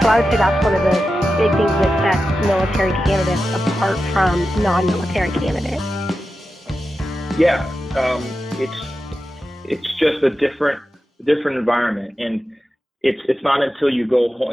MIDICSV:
0, 0, Header, 1, 7, 480
1, 0, Start_track
1, 0, Tempo, 606061
1, 497, Time_signature, 4, 2, 24, 8
1, 11177, End_track
2, 0, Start_track
2, 0, Title_t, "Transistor combo organ"
2, 0, Program_c, 0, 18
2, 18, Note_on_c, 0, 77, 93
2, 129, Note_off_c, 0, 77, 0
2, 136, Note_on_c, 0, 74, 98
2, 248, Note_off_c, 0, 74, 0
2, 254, Note_on_c, 0, 77, 98
2, 367, Note_off_c, 0, 77, 0
2, 374, Note_on_c, 0, 74, 96
2, 487, Note_off_c, 0, 74, 0
2, 498, Note_on_c, 0, 69, 98
2, 609, Note_off_c, 0, 69, 0
2, 614, Note_on_c, 0, 74, 103
2, 725, Note_off_c, 0, 74, 0
2, 735, Note_on_c, 0, 74, 108
2, 848, Note_off_c, 0, 74, 0
2, 853, Note_on_c, 0, 65, 95
2, 967, Note_off_c, 0, 65, 0
2, 969, Note_on_c, 0, 74, 96
2, 1207, Note_off_c, 0, 74, 0
2, 1210, Note_on_c, 0, 64, 96
2, 1216, Note_on_c, 0, 67, 104
2, 1664, Note_off_c, 0, 64, 0
2, 1684, Note_off_c, 0, 67, 0
2, 11177, End_track
3, 0, Start_track
3, 0, Title_t, "Overdriven electric guitar"
3, 0, Program_c, 1, 29
3, 1, Note_on_c, 1, 43, 91
3, 8, Note_on_c, 1, 50, 85
3, 12, Note_on_c, 1, 55, 94
3, 16, Note_on_c, 1, 59, 99
3, 21, Note_on_c, 1, 62, 98
3, 25, Note_on_c, 1, 67, 99
3, 114, Note_off_c, 1, 67, 0
3, 123, Note_on_c, 1, 67, 75
3, 126, Note_off_c, 1, 62, 0
3, 128, Note_off_c, 1, 59, 0
3, 130, Note_on_c, 1, 62, 66
3, 133, Note_off_c, 1, 55, 0
3, 137, Note_on_c, 1, 59, 65
3, 143, Note_on_c, 1, 55, 57
3, 231, Note_off_c, 1, 55, 0
3, 241, Note_off_c, 1, 59, 0
3, 241, Note_on_c, 1, 55, 74
3, 251, Note_on_c, 1, 59, 79
3, 252, Note_off_c, 1, 62, 0
3, 255, Note_on_c, 1, 62, 86
3, 257, Note_off_c, 1, 67, 0
3, 266, Note_on_c, 1, 67, 85
3, 369, Note_off_c, 1, 43, 0
3, 372, Note_off_c, 1, 50, 0
3, 475, Note_on_c, 1, 43, 89
3, 478, Note_off_c, 1, 55, 0
3, 481, Note_off_c, 1, 59, 0
3, 482, Note_on_c, 1, 50, 94
3, 485, Note_off_c, 1, 62, 0
3, 487, Note_on_c, 1, 55, 100
3, 490, Note_off_c, 1, 67, 0
3, 490, Note_on_c, 1, 59, 109
3, 494, Note_on_c, 1, 62, 92
3, 500, Note_on_c, 1, 67, 106
3, 710, Note_off_c, 1, 55, 0
3, 720, Note_on_c, 1, 55, 72
3, 721, Note_off_c, 1, 59, 0
3, 729, Note_off_c, 1, 62, 0
3, 730, Note_on_c, 1, 59, 72
3, 735, Note_off_c, 1, 67, 0
3, 739, Note_on_c, 1, 62, 80
3, 745, Note_on_c, 1, 67, 84
3, 948, Note_off_c, 1, 43, 0
3, 957, Note_off_c, 1, 50, 0
3, 957, Note_on_c, 1, 43, 94
3, 958, Note_off_c, 1, 55, 0
3, 961, Note_off_c, 1, 59, 0
3, 966, Note_off_c, 1, 62, 0
3, 967, Note_on_c, 1, 50, 96
3, 967, Note_on_c, 1, 55, 104
3, 971, Note_on_c, 1, 59, 88
3, 974, Note_off_c, 1, 67, 0
3, 975, Note_on_c, 1, 62, 91
3, 984, Note_on_c, 1, 67, 103
3, 1073, Note_off_c, 1, 67, 0
3, 1080, Note_off_c, 1, 62, 0
3, 1082, Note_on_c, 1, 67, 72
3, 1089, Note_off_c, 1, 59, 0
3, 1090, Note_on_c, 1, 62, 68
3, 1094, Note_off_c, 1, 55, 0
3, 1098, Note_on_c, 1, 59, 62
3, 1103, Note_on_c, 1, 55, 64
3, 1195, Note_off_c, 1, 55, 0
3, 1198, Note_off_c, 1, 62, 0
3, 1200, Note_off_c, 1, 59, 0
3, 1203, Note_off_c, 1, 67, 0
3, 1321, Note_on_c, 1, 67, 67
3, 1329, Note_off_c, 1, 43, 0
3, 1329, Note_on_c, 1, 62, 61
3, 1334, Note_off_c, 1, 50, 0
3, 1337, Note_on_c, 1, 59, 62
3, 1343, Note_on_c, 1, 55, 56
3, 1552, Note_off_c, 1, 67, 0
3, 1562, Note_on_c, 1, 67, 60
3, 1563, Note_off_c, 1, 62, 0
3, 1569, Note_off_c, 1, 59, 0
3, 1573, Note_on_c, 1, 62, 61
3, 1574, Note_off_c, 1, 55, 0
3, 1578, Note_on_c, 1, 59, 61
3, 1583, Note_on_c, 1, 55, 54
3, 1674, Note_off_c, 1, 55, 0
3, 1682, Note_off_c, 1, 59, 0
3, 1683, Note_on_c, 1, 55, 70
3, 1688, Note_off_c, 1, 62, 0
3, 1692, Note_on_c, 1, 59, 82
3, 1697, Note_off_c, 1, 67, 0
3, 1697, Note_on_c, 1, 62, 70
3, 1706, Note_on_c, 1, 67, 84
3, 1790, Note_off_c, 1, 67, 0
3, 1799, Note_on_c, 1, 67, 85
3, 1801, Note_off_c, 1, 62, 0
3, 1808, Note_off_c, 1, 59, 0
3, 1811, Note_on_c, 1, 62, 72
3, 1815, Note_off_c, 1, 55, 0
3, 1817, Note_on_c, 1, 59, 70
3, 1825, Note_on_c, 1, 55, 67
3, 1923, Note_on_c, 1, 43, 94
3, 1927, Note_off_c, 1, 55, 0
3, 1930, Note_off_c, 1, 59, 0
3, 1932, Note_on_c, 1, 50, 92
3, 1933, Note_off_c, 1, 62, 0
3, 1937, Note_off_c, 1, 67, 0
3, 1937, Note_on_c, 1, 55, 91
3, 1940, Note_on_c, 1, 59, 93
3, 1943, Note_on_c, 1, 62, 104
3, 1947, Note_on_c, 1, 67, 97
3, 2045, Note_off_c, 1, 67, 0
3, 2053, Note_off_c, 1, 62, 0
3, 2055, Note_on_c, 1, 67, 69
3, 2063, Note_off_c, 1, 59, 0
3, 2063, Note_on_c, 1, 62, 70
3, 2067, Note_off_c, 1, 55, 0
3, 2073, Note_on_c, 1, 59, 58
3, 2076, Note_on_c, 1, 55, 59
3, 2160, Note_off_c, 1, 55, 0
3, 2170, Note_off_c, 1, 59, 0
3, 2170, Note_on_c, 1, 55, 72
3, 2178, Note_off_c, 1, 62, 0
3, 2180, Note_on_c, 1, 59, 83
3, 2182, Note_off_c, 1, 67, 0
3, 2187, Note_on_c, 1, 62, 84
3, 2192, Note_on_c, 1, 67, 84
3, 2293, Note_off_c, 1, 43, 0
3, 2297, Note_off_c, 1, 50, 0
3, 2402, Note_off_c, 1, 55, 0
3, 2407, Note_off_c, 1, 59, 0
3, 2411, Note_off_c, 1, 62, 0
3, 2413, Note_off_c, 1, 67, 0
3, 2416, Note_on_c, 1, 50, 107
3, 2652, Note_off_c, 1, 50, 0
3, 2660, Note_on_c, 1, 57, 92
3, 3135, Note_off_c, 1, 57, 0
3, 3151, Note_on_c, 1, 50, 100
3, 3621, Note_off_c, 1, 50, 0
3, 3632, Note_on_c, 1, 53, 96
3, 4096, Note_off_c, 1, 53, 0
3, 4100, Note_on_c, 1, 50, 101
3, 4335, Note_off_c, 1, 50, 0
3, 4347, Note_on_c, 1, 50, 74
3, 4538, Note_off_c, 1, 50, 0
3, 4586, Note_on_c, 1, 55, 99
3, 4819, Note_off_c, 1, 55, 0
3, 5303, Note_on_c, 1, 50, 81
3, 5496, Note_off_c, 1, 50, 0
3, 5543, Note_on_c, 1, 50, 102
3, 6254, Note_off_c, 1, 50, 0
3, 6264, Note_on_c, 1, 50, 105
3, 6497, Note_off_c, 1, 50, 0
3, 6506, Note_on_c, 1, 57, 95
3, 6977, Note_off_c, 1, 57, 0
3, 6991, Note_on_c, 1, 50, 101
3, 7459, Note_off_c, 1, 50, 0
3, 7468, Note_on_c, 1, 53, 92
3, 7937, Note_off_c, 1, 53, 0
3, 7942, Note_on_c, 1, 50, 109
3, 8172, Note_off_c, 1, 50, 0
3, 8182, Note_on_c, 1, 50, 72
3, 8373, Note_off_c, 1, 50, 0
3, 8419, Note_on_c, 1, 55, 92
3, 8652, Note_off_c, 1, 55, 0
3, 8896, Note_on_c, 1, 55, 99
3, 9130, Note_off_c, 1, 55, 0
3, 9135, Note_on_c, 1, 50, 108
3, 9369, Note_off_c, 1, 50, 0
3, 9381, Note_on_c, 1, 55, 101
3, 9611, Note_off_c, 1, 55, 0
3, 9614, Note_on_c, 1, 48, 109
3, 9848, Note_off_c, 1, 48, 0
3, 9855, Note_on_c, 1, 50, 103
3, 10088, Note_off_c, 1, 50, 0
3, 11177, End_track
4, 0, Start_track
4, 0, Title_t, "Tanpura"
4, 0, Program_c, 2, 104
4, 0, Note_on_c, 2, 38, 62
4, 0, Note_on_c, 2, 45, 62
4, 0, Note_on_c, 2, 50, 66
4, 318, Note_off_c, 2, 38, 0
4, 321, Note_on_c, 2, 38, 68
4, 799, Note_off_c, 2, 45, 0
4, 802, Note_on_c, 2, 45, 59
4, 1291, Note_off_c, 2, 50, 0
4, 1291, Note_on_c, 2, 50, 62
4, 1773, Note_off_c, 2, 50, 0
4, 1773, Note_on_c, 2, 50, 65
4, 2274, Note_off_c, 2, 38, 0
4, 2277, Note_on_c, 2, 38, 63
4, 6465, Note_off_c, 2, 45, 0
4, 7436, Note_off_c, 2, 50, 0
4, 7940, Note_off_c, 2, 38, 0
4, 11177, End_track
5, 0, Start_track
5, 0, Title_t, "Fingered electric bass"
5, 0, Program_c, 3, 33
5, 0, Note_on_c, 3, 31, 82
5, 89, Note_off_c, 3, 31, 0
5, 134, Note_on_c, 3, 38, 96
5, 450, Note_off_c, 3, 38, 0
5, 492, Note_on_c, 3, 28, 109
5, 704, Note_off_c, 3, 28, 0
5, 967, Note_on_c, 3, 40, 101
5, 1287, Note_off_c, 3, 40, 0
5, 1332, Note_on_c, 3, 38, 94
5, 1545, Note_off_c, 3, 38, 0
5, 1693, Note_on_c, 3, 38, 87
5, 1906, Note_off_c, 3, 38, 0
5, 2058, Note_on_c, 3, 31, 81
5, 2374, Note_off_c, 3, 31, 0
5, 2419, Note_on_c, 3, 38, 91
5, 2644, Note_off_c, 3, 38, 0
5, 2650, Note_on_c, 3, 45, 99
5, 3106, Note_off_c, 3, 45, 0
5, 3137, Note_on_c, 3, 38, 92
5, 3589, Note_off_c, 3, 38, 0
5, 3622, Note_on_c, 3, 41, 92
5, 4072, Note_off_c, 3, 41, 0
5, 4100, Note_on_c, 3, 38, 100
5, 4326, Note_off_c, 3, 38, 0
5, 4343, Note_on_c, 3, 38, 78
5, 4567, Note_off_c, 3, 38, 0
5, 4579, Note_on_c, 3, 43, 92
5, 4805, Note_off_c, 3, 43, 0
5, 5306, Note_on_c, 3, 38, 79
5, 5529, Note_off_c, 3, 38, 0
5, 5541, Note_on_c, 3, 38, 97
5, 6231, Note_off_c, 3, 38, 0
5, 6265, Note_on_c, 3, 38, 94
5, 6488, Note_off_c, 3, 38, 0
5, 6499, Note_on_c, 3, 45, 95
5, 6949, Note_off_c, 3, 45, 0
5, 6985, Note_on_c, 3, 38, 104
5, 7432, Note_off_c, 3, 38, 0
5, 7461, Note_on_c, 3, 41, 85
5, 7909, Note_off_c, 3, 41, 0
5, 7939, Note_on_c, 3, 38, 107
5, 8163, Note_off_c, 3, 38, 0
5, 8178, Note_on_c, 3, 38, 82
5, 8402, Note_off_c, 3, 38, 0
5, 8420, Note_on_c, 3, 43, 90
5, 8643, Note_off_c, 3, 43, 0
5, 8895, Note_on_c, 3, 43, 96
5, 9120, Note_off_c, 3, 43, 0
5, 9139, Note_on_c, 3, 38, 92
5, 9362, Note_off_c, 3, 38, 0
5, 9378, Note_on_c, 3, 43, 93
5, 9601, Note_off_c, 3, 43, 0
5, 9612, Note_on_c, 3, 36, 97
5, 9837, Note_off_c, 3, 36, 0
5, 9854, Note_on_c, 3, 38, 104
5, 10078, Note_off_c, 3, 38, 0
5, 11177, End_track
6, 0, Start_track
6, 0, Title_t, "Muted overdriven electric guitar strokes"
6, 1205, Note_on_c, 9, 29, 48
6, 1284, Note_off_c, 9, 29, 0
6, 11177, End_track
7, 0, Start_track
7, 0, Title_t, "Drums"
7, 10, Note_on_c, 9, 46, 73
7, 13, Note_on_c, 9, 54, 91
7, 14, Note_on_c, 9, 38, 115
7, 89, Note_off_c, 9, 46, 0
7, 93, Note_off_c, 9, 38, 0
7, 93, Note_off_c, 9, 54, 0
7, 247, Note_on_c, 9, 54, 71
7, 248, Note_on_c, 9, 46, 50
7, 252, Note_on_c, 9, 36, 73
7, 326, Note_off_c, 9, 54, 0
7, 327, Note_off_c, 9, 46, 0
7, 331, Note_off_c, 9, 36, 0
7, 485, Note_on_c, 9, 54, 27
7, 491, Note_on_c, 9, 38, 62
7, 492, Note_on_c, 9, 36, 115
7, 564, Note_off_c, 9, 54, 0
7, 570, Note_off_c, 9, 38, 0
7, 571, Note_off_c, 9, 36, 0
7, 599, Note_on_c, 9, 54, 27
7, 679, Note_off_c, 9, 54, 0
7, 722, Note_on_c, 9, 54, 62
7, 730, Note_on_c, 9, 38, 74
7, 802, Note_off_c, 9, 54, 0
7, 810, Note_off_c, 9, 38, 0
7, 965, Note_on_c, 9, 54, 88
7, 968, Note_on_c, 9, 48, 69
7, 1044, Note_off_c, 9, 54, 0
7, 1048, Note_off_c, 9, 48, 0
7, 1087, Note_on_c, 9, 54, 27
7, 1166, Note_off_c, 9, 54, 0
7, 1206, Note_on_c, 9, 54, 27
7, 1211, Note_on_c, 9, 48, 78
7, 1285, Note_off_c, 9, 54, 0
7, 1291, Note_off_c, 9, 48, 0
7, 1331, Note_on_c, 9, 54, 71
7, 1410, Note_off_c, 9, 54, 0
7, 1446, Note_on_c, 9, 54, 28
7, 1450, Note_on_c, 9, 47, 76
7, 1454, Note_on_c, 9, 36, 102
7, 1525, Note_off_c, 9, 54, 0
7, 1529, Note_off_c, 9, 47, 0
7, 1533, Note_off_c, 9, 36, 0
7, 1563, Note_on_c, 9, 54, 27
7, 1573, Note_on_c, 9, 47, 73
7, 1642, Note_off_c, 9, 54, 0
7, 1652, Note_off_c, 9, 47, 0
7, 1679, Note_on_c, 9, 54, 72
7, 1694, Note_on_c, 9, 45, 87
7, 1758, Note_off_c, 9, 54, 0
7, 1774, Note_off_c, 9, 45, 0
7, 1801, Note_on_c, 9, 54, 25
7, 1818, Note_on_c, 9, 45, 81
7, 1880, Note_off_c, 9, 54, 0
7, 1897, Note_off_c, 9, 45, 0
7, 1925, Note_on_c, 9, 54, 84
7, 1937, Note_on_c, 9, 45, 84
7, 2004, Note_off_c, 9, 54, 0
7, 2017, Note_off_c, 9, 45, 0
7, 2048, Note_on_c, 9, 54, 27
7, 2059, Note_on_c, 9, 43, 79
7, 2127, Note_off_c, 9, 54, 0
7, 2138, Note_off_c, 9, 43, 0
7, 2166, Note_on_c, 9, 54, 80
7, 2178, Note_on_c, 9, 43, 97
7, 2245, Note_off_c, 9, 54, 0
7, 2257, Note_off_c, 9, 43, 0
7, 2299, Note_on_c, 9, 43, 87
7, 2378, Note_off_c, 9, 43, 0
7, 2421, Note_on_c, 9, 36, 101
7, 2422, Note_on_c, 9, 46, 86
7, 2500, Note_off_c, 9, 36, 0
7, 2501, Note_off_c, 9, 46, 0
7, 2662, Note_on_c, 9, 46, 68
7, 2741, Note_off_c, 9, 46, 0
7, 2902, Note_on_c, 9, 46, 85
7, 2906, Note_on_c, 9, 38, 106
7, 2981, Note_off_c, 9, 46, 0
7, 2985, Note_off_c, 9, 38, 0
7, 3145, Note_on_c, 9, 46, 61
7, 3224, Note_off_c, 9, 46, 0
7, 3380, Note_on_c, 9, 46, 77
7, 3381, Note_on_c, 9, 36, 100
7, 3459, Note_off_c, 9, 46, 0
7, 3460, Note_off_c, 9, 36, 0
7, 3623, Note_on_c, 9, 36, 91
7, 3626, Note_on_c, 9, 46, 57
7, 3630, Note_on_c, 9, 38, 35
7, 3702, Note_off_c, 9, 36, 0
7, 3705, Note_off_c, 9, 46, 0
7, 3709, Note_off_c, 9, 38, 0
7, 3864, Note_on_c, 9, 46, 80
7, 3868, Note_on_c, 9, 38, 109
7, 3943, Note_off_c, 9, 46, 0
7, 3947, Note_off_c, 9, 38, 0
7, 4098, Note_on_c, 9, 46, 58
7, 4100, Note_on_c, 9, 36, 78
7, 4177, Note_off_c, 9, 46, 0
7, 4179, Note_off_c, 9, 36, 0
7, 4338, Note_on_c, 9, 46, 80
7, 4340, Note_on_c, 9, 36, 108
7, 4418, Note_off_c, 9, 46, 0
7, 4419, Note_off_c, 9, 36, 0
7, 4583, Note_on_c, 9, 46, 60
7, 4662, Note_off_c, 9, 46, 0
7, 4822, Note_on_c, 9, 46, 75
7, 4826, Note_on_c, 9, 38, 113
7, 4901, Note_off_c, 9, 46, 0
7, 4905, Note_off_c, 9, 38, 0
7, 5064, Note_on_c, 9, 46, 57
7, 5143, Note_off_c, 9, 46, 0
7, 5302, Note_on_c, 9, 46, 77
7, 5303, Note_on_c, 9, 36, 104
7, 5381, Note_off_c, 9, 46, 0
7, 5382, Note_off_c, 9, 36, 0
7, 5542, Note_on_c, 9, 36, 86
7, 5545, Note_on_c, 9, 46, 61
7, 5549, Note_on_c, 9, 38, 36
7, 5621, Note_off_c, 9, 36, 0
7, 5624, Note_off_c, 9, 46, 0
7, 5628, Note_off_c, 9, 38, 0
7, 5783, Note_on_c, 9, 46, 79
7, 5787, Note_on_c, 9, 38, 104
7, 5862, Note_off_c, 9, 46, 0
7, 5866, Note_off_c, 9, 38, 0
7, 6023, Note_on_c, 9, 36, 78
7, 6025, Note_on_c, 9, 46, 59
7, 6102, Note_off_c, 9, 36, 0
7, 6104, Note_off_c, 9, 46, 0
7, 6263, Note_on_c, 9, 36, 113
7, 6264, Note_on_c, 9, 46, 84
7, 6342, Note_off_c, 9, 36, 0
7, 6344, Note_off_c, 9, 46, 0
7, 6375, Note_on_c, 9, 54, 30
7, 6454, Note_off_c, 9, 54, 0
7, 6496, Note_on_c, 9, 54, 71
7, 6502, Note_on_c, 9, 46, 66
7, 6575, Note_off_c, 9, 54, 0
7, 6581, Note_off_c, 9, 46, 0
7, 6738, Note_on_c, 9, 54, 97
7, 6743, Note_on_c, 9, 46, 81
7, 6747, Note_on_c, 9, 38, 109
7, 6817, Note_off_c, 9, 54, 0
7, 6823, Note_off_c, 9, 46, 0
7, 6827, Note_off_c, 9, 38, 0
7, 6859, Note_on_c, 9, 54, 30
7, 6939, Note_off_c, 9, 54, 0
7, 6984, Note_on_c, 9, 54, 77
7, 6987, Note_on_c, 9, 46, 63
7, 7064, Note_off_c, 9, 54, 0
7, 7066, Note_off_c, 9, 46, 0
7, 7110, Note_on_c, 9, 54, 29
7, 7189, Note_off_c, 9, 54, 0
7, 7221, Note_on_c, 9, 36, 114
7, 7222, Note_on_c, 9, 46, 81
7, 7231, Note_on_c, 9, 54, 83
7, 7301, Note_off_c, 9, 36, 0
7, 7301, Note_off_c, 9, 46, 0
7, 7310, Note_off_c, 9, 54, 0
7, 7347, Note_on_c, 9, 54, 29
7, 7427, Note_off_c, 9, 54, 0
7, 7461, Note_on_c, 9, 36, 94
7, 7463, Note_on_c, 9, 46, 70
7, 7540, Note_off_c, 9, 36, 0
7, 7543, Note_off_c, 9, 46, 0
7, 7700, Note_on_c, 9, 54, 102
7, 7702, Note_on_c, 9, 46, 78
7, 7706, Note_on_c, 9, 38, 104
7, 7779, Note_off_c, 9, 54, 0
7, 7781, Note_off_c, 9, 46, 0
7, 7785, Note_off_c, 9, 38, 0
7, 7826, Note_on_c, 9, 54, 27
7, 7905, Note_off_c, 9, 54, 0
7, 7937, Note_on_c, 9, 54, 76
7, 7941, Note_on_c, 9, 36, 77
7, 7946, Note_on_c, 9, 46, 59
7, 8016, Note_off_c, 9, 54, 0
7, 8020, Note_off_c, 9, 36, 0
7, 8025, Note_off_c, 9, 46, 0
7, 8178, Note_on_c, 9, 54, 30
7, 8179, Note_on_c, 9, 36, 113
7, 8180, Note_on_c, 9, 46, 76
7, 8257, Note_off_c, 9, 54, 0
7, 8258, Note_off_c, 9, 36, 0
7, 8259, Note_off_c, 9, 46, 0
7, 8298, Note_on_c, 9, 54, 29
7, 8378, Note_off_c, 9, 54, 0
7, 8419, Note_on_c, 9, 54, 72
7, 8421, Note_on_c, 9, 46, 62
7, 8498, Note_off_c, 9, 54, 0
7, 8500, Note_off_c, 9, 46, 0
7, 8542, Note_on_c, 9, 54, 34
7, 8621, Note_off_c, 9, 54, 0
7, 8654, Note_on_c, 9, 54, 94
7, 8659, Note_on_c, 9, 46, 80
7, 8663, Note_on_c, 9, 38, 113
7, 8733, Note_off_c, 9, 54, 0
7, 8738, Note_off_c, 9, 46, 0
7, 8742, Note_off_c, 9, 38, 0
7, 8895, Note_on_c, 9, 54, 77
7, 8899, Note_on_c, 9, 46, 59
7, 8974, Note_off_c, 9, 54, 0
7, 8979, Note_off_c, 9, 46, 0
7, 9135, Note_on_c, 9, 54, 84
7, 9136, Note_on_c, 9, 46, 70
7, 9137, Note_on_c, 9, 36, 101
7, 9214, Note_off_c, 9, 54, 0
7, 9215, Note_off_c, 9, 46, 0
7, 9216, Note_off_c, 9, 36, 0
7, 9374, Note_on_c, 9, 54, 30
7, 9378, Note_on_c, 9, 36, 94
7, 9379, Note_on_c, 9, 46, 57
7, 9383, Note_on_c, 9, 38, 35
7, 9453, Note_off_c, 9, 54, 0
7, 9457, Note_off_c, 9, 36, 0
7, 9458, Note_off_c, 9, 46, 0
7, 9462, Note_off_c, 9, 38, 0
7, 9496, Note_on_c, 9, 54, 30
7, 9575, Note_off_c, 9, 54, 0
7, 9609, Note_on_c, 9, 54, 103
7, 9622, Note_on_c, 9, 38, 59
7, 9688, Note_off_c, 9, 54, 0
7, 9701, Note_off_c, 9, 38, 0
7, 9739, Note_on_c, 9, 48, 69
7, 9818, Note_off_c, 9, 48, 0
7, 9854, Note_on_c, 9, 45, 89
7, 9862, Note_on_c, 9, 54, 82
7, 9933, Note_off_c, 9, 45, 0
7, 9941, Note_off_c, 9, 54, 0
7, 9980, Note_on_c, 9, 43, 92
7, 10059, Note_off_c, 9, 43, 0
7, 11177, End_track
0, 0, End_of_file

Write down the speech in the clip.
So I would say that's one of the big things that sets military candidates apart from non-military candidates. Yeah, um, it's it's just a different different environment, and it's it's not until you go home.